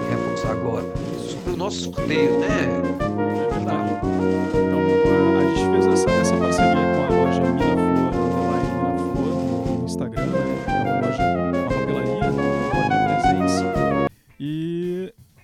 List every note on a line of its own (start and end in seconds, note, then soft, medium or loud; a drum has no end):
0.00 0.35 A#1 medium
0.00 1.68 A#3 medium
0.00 1.42 F4 medium
0.00 1.42 C#5 medium
0.10 0.16 C#3 soft
0.10 0.16 F3 soft
0.10 0.16 A#3 soft
0.27 0.33 C#3 soft
0.27 0.33 F3 soft
0.27 0.33 A#3 soft
0.44 0.87 F2 medium
0.44 concert bass drum medium
0.44 snare medium
0.61 0.67 C#3 soft
0.61 0.67 F3 soft
0.61 0.67 A#3 soft
0.78 0.85 C#3 soft
0.78 0.85 F3 soft
0.78 0.85 A#3 soft
0.78 snare soft
0.95 1.38 A#1 medium
0.95 concert bass drum medium
0.95 snare medium
1.12 1.19 C#3 soft
1.12 1.18 F3 soft
1.12 1.19 A#3 soft
1.29 1.36 C#3 soft
1.29 1.36 F3 soft
1.29 1.36 A#3 soft
1.46 1.89 F2 medium
1.46 concert bass drum medium
1.46 snare medium
1.63 1.70 C#3 soft
1.63 1.70 F3 soft
1.63 1.69 A#3 soft
1.81 1.87 C#3 soft
1.81 1.87 F3 soft
1.81 1.87 A#3 soft
1.97 2.40 A#1 medium
1.97 3.98 F3 medium
1.97 2.96 C#4 medium
1.97 2.05 C#5 medium
1.97 concert bass drum medium
1.97 snare medium
1.97 crash soft
2.14 2.21 F3 soft
2.14 2.21 A#3 medium
2.14 2.21 C#4 medium
2.14 2.46 A#4 medium
2.32 2.38 F3 medium
2.32 2.38 A#3 medium
2.32 2.38 C#4 medium
2.48 2.91 F2 medium
2.48 2.64 D#5 medium
2.48 2.56 D#5 loud
2.48 concert bass drum medium
2.48 snare medium
2.66 2.72 F3 medium
2.66 2.72 A#3 soft
2.66 2.72 C#4 medium
2.66 2.82 C#5 medium
2.66 2.83 C#5 medium
2.82 2.89 F3 medium
2.82 2.89 A#3 medium
2.82 2.89 C#4 medium
2.82 2.90 C5 medium
2.82 2.99 C5 medium
2.82 snare medium
2.99 3.38 G#2 medium
2.99 4.02 D4 medium
2.99 4.04 F4 medium
2.99 3.07 D5 medium
2.99 concert bass drum medium
2.99 snare medium
3.17 3.24 F3 soft
3.17 3.23 A#3 medium
3.17 3.23 D4 soft
3.17 3.49 A#4 medium
3.34 3.40 F3 medium
3.34 3.40 A#3 medium
3.34 3.40 D4 medium
3.34 snare medium
3.51 3.94 G#2 medium
3.51 3.59 G#4 medium
3.51 concert bass drum medium
3.51 snare medium
3.68 3.74 F3 medium
3.68 3.74 A#3 medium
3.68 3.75 D4 soft
3.68 4.00 F4 medium
3.68 4.04 F4 medium
3.86 3.92 F3 medium
3.86 3.92 A#3 medium
3.86 3.92 D4 medium
3.86 snare soft
4.02 4.45 F#2 medium
4.02 6.03 F#3 medium
4.02 5.04 D#4 medium
4.02 5.05 D#4 medium
4.02 4.18 F#4 medium
4.02 4.21 F#4 medium
4.02 concert bass drum medium
4.02 snare medium
4.19 4.26 F#3 medium
4.19 4.26 A#3 medium
4.19 4.26 D#4 medium
4.19 4.51 A#4 medium
4.19 4.53 A#4 medium
4.37 4.43 F#3 medium
4.37 4.43 A#3 medium
4.37 4.43 D#4 medium
4.53 4.96 F#2 medium
4.53 6.03 A#4 loud
4.53 6.03 A#4 medium
4.53 concert bass drum medium
4.53 snare medium
4.71 4.77 F#3 medium
4.71 4.77 A#3 medium
4.71 4.77 D#4 medium
4.88 4.94 F#3 medium
4.88 4.94 A#3 medium
4.88 4.94 D#4 medium
4.88 snare medium
5.05 5.47 F#2 medium
5.05 6.03 E4 medium
5.05 5.53 E4 medium
5.05 concert bass drum medium
5.05 snare medium
5.22 5.28 E3 medium
5.22 5.28 A#3 medium
5.22 5.28 E4 medium
5.39 5.45 E3 medium
5.39 5.45 A#3 medium
5.39 5.45 E4 medium
5.39 snare medium
5.56 5.99 F#2 medium
5.56 6.09 F#4 medium
5.56 concert bass drum medium
5.56 snare medium
5.73 5.79 E3 medium
5.73 5.79 A#3 medium
5.73 5.79 E4 medium
5.90 5.96 E3 medium
5.90 5.97 A#3 medium
5.90 5.97 E4 medium
5.90 snare medium
6.07 6.53 F2 medium
6.07 6.55 F3 medium
6.07 8.08 F3 medium
6.07 6.55 A3 medium
6.07 8.12 A3 medium
6.07 7.08 A3 medium
6.07 6.55 C4 medium
6.07 6.23 C5 medium
6.07 6.26 C5 loud
6.07 concert bass drum medium
6.07 snare medium
6.07 crash soft
6.24 6.32 C#5 medium
6.24 6.41 C#5 loud
6.41 6.57 D#5 medium
6.41 6.57 D#5 loud
6.58 7.04 F2 medium
6.58 7.06 F3 medium
6.58 7.06 A3 medium
6.58 7.06 C4 medium
6.58 6.74 F5 loud
6.58 6.75 F5 loud
6.58 concert bass drum medium
6.58 snare medium
6.75 7.10 C5 loud
6.75 7.09 C5 medium
6.92 snare medium
7.09 7.55 F2 medium
7.09 8.08 F3 medium
7.09 8.08 A3 medium
7.09 8.08 C4 medium
7.09 7.46 F4 medium
7.09 7.25 A4 loud
7.09 7.25 A4 medium
7.09 concert bass drum medium
7.09 snare medium
7.26 7.33 C#5 medium
7.26 7.43 C#5 medium
7.43 7.50 C5 medium
7.43 7.59 C5 medium
7.43 snare medium
7.60 8.06 F2 medium
7.60 8.08 D#4 medium
7.60 7.76 A#4 loud
7.60 7.78 A#4 medium
7.60 concert bass drum medium
7.60 snare medium
7.77 8.09 A4 medium
7.95 snare medium
8.11 8.57 F2 medium
8.11 9.10 F3 medium
8.11 9.95 F3 medium
8.11 9.14 A#3 medium
8.11 9.11 A#3 medium
8.11 9.14 C#4 medium
8.11 8.56 C#4 medium
8.11 9.96 F4 medium
8.11 concert bass drum medium
8.11 snare medium
8.63 9.08 F2 medium
8.63 8.79 C#4 medium
8.63 concert bass drum medium
8.63 snare medium
8.80 9.12 A#3 medium
8.97 snare soft
9.14 9.59 F2 medium
9.14 9.95 F3 soft
9.14 9.95 A3 medium
9.14 10.00 A3 medium
9.14 9.95 C4 medium
9.14 9.22 C#4 medium
9.14 concert bass drum medium
9.14 snare medium
9.31 9.39 C4 medium
9.48 9.64 A#3 medium
9.65 10.03 F2 medium
9.65 9.74 C4 medium
9.65 concert bass drum medium
9.65 snare medium
9.83 10.14 A3 medium
10.16 10.59 C2 medium
10.16 11.15 E3 medium
10.16 11.15 A#3 medium
10.16 10.24 E5 medium
10.16 10.32 E5 medium
10.16 concert bass drum medium
10.16 snare medium
10.16 crash soft
10.33 10.40 E3 medium
10.33 10.40 A#3 medium
10.33 10.40 C4 soft
10.33 10.65 C5 medium
10.51 10.57 E3 soft
10.51 10.57 A#3 medium
10.51 10.57 C4 medium
10.67 11.10 G1 medium
10.67 11.16 C4 medium
10.67 10.85 G5 medium
10.67 10.84 G5 medium
10.67 concert bass drum medium
10.67 snare medium
10.85 10.92 E3 medium
10.85 10.91 A#3 soft
10.85 10.92 C4 soft
10.85 11.01 F5 medium
10.85 11.02 F5 medium
11.01 11.08 E3 medium
11.01 11.08 A#3 medium
11.01 11.08 C4 medium
11.01 11.09 E5 medium
11.01 11.17 E5 medium
11.01 snare soft
11.18 11.61 F2 medium
11.18 13.24 F3 medium
11.18 12.22 G#3 medium
11.18 11.67 C4 medium
11.18 11.37 F5 loud
11.18 11.35 F5 medium
11.18 concert bass drum medium
11.18 snare medium
11.35 11.43 F3 soft
11.35 11.43 G#3 soft
11.35 11.43 C4 medium
11.35 11.52 D#5 medium
11.35 11.44 D#5 medium
11.53 11.59 F3 medium
11.53 11.59 G#3 medium
11.53 11.59 C4 medium
11.53 11.61 C#5 medium
11.53 11.69 C#5 medium
11.53 snare medium
11.70 12.13 C2 medium
11.70 12.69 G#4 medium
11.70 11.86 C5 medium
11.70 11.78 C5 medium
11.70 concert bass drum medium
11.70 snare medium
11.87 11.94 F3 medium
11.87 11.94 G#3 medium
11.87 11.94 C4 medium
11.87 12.19 C5 medium
12.05 12.11 F3 medium
12.05 12.11 G#3 medium
12.05 12.11 C4 medium
12.05 snare medium
12.21 12.64 C#2 medium
12.21 13.20 B3 medium
12.21 12.29 F5 medium
12.21 concert bass drum medium
12.21 snare medium
12.38 12.45 F3 medium
12.38 12.45 B3 medium
12.38 12.45 C#4 medium
12.38 12.73 C#5 medium
12.38 12.71 C#5 medium
12.56 12.62 F3 medium
12.56 12.62 B3 medium
12.56 12.63 C#4 medium
12.72 13.15 G#1 medium
12.72 14.07 F4 medium
12.72 12.89 G#5 loud
12.72 12.81 G#5 medium
12.72 concert bass drum medium
12.72 snare medium
12.90 12.96 F3 medium
12.90 12.97 B3 medium
12.90 12.97 C#4 medium
12.90 13.08 F#5 loud
12.90 12.98 F#5 medium
13.07 13.13 F3 medium
13.07 13.13 B3 medium
13.07 13.13 C#4 medium
13.07 13.23 F5 loud
13.07 13.15 F5 medium
13.07 snare soft
13.23 13.67 F#2 medium
13.23 14.07 F#3 medium
13.23 14.07 A#3 medium
13.23 13.31 F#5 loud
13.23 13.40 F#5 loud
13.23 concert bass drum medium
13.23 snare medium
13.40 13.48 F#3 medium
13.40 13.47 A#3 medium
13.40 13.47 C#4 medium
13.40 13.59 D#5 medium
13.40 13.57 D#5 medium
13.57 13.65 F#3 medium
13.57 13.65 A#3 medium
13.57 13.65 C#4 medium
13.57 13.76 F5 medium
13.57 13.66 F5 medium
13.57 snare medium
13.75 14.07 C#2 medium
13.75 13.93 D#5 loud
13.75 13.91 D#5 loud
13.75 concert bass drum medium
13.75 snare medium
13.91 13.99 F#3 medium
13.91 13.99 A#3 medium
13.91 13.99 C#4 medium
13.91 14.07 C#5 loud
13.91 14.07 C#5 medium